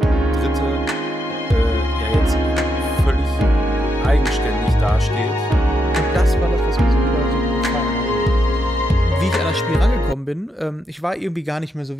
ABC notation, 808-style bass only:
X:1
M:4/4
L:1/16
Q:1/4=71
K:Db
V:1 name="808-style bass" clef=bass
D,,4 z3 D,,3 D,,4 D,,2 | A,,,3 A,,,3 A,,4 C,,3 A,,, A,,,2 | B,,,6- B,,, B,,,3 F,,3 B,, A,,,2 |]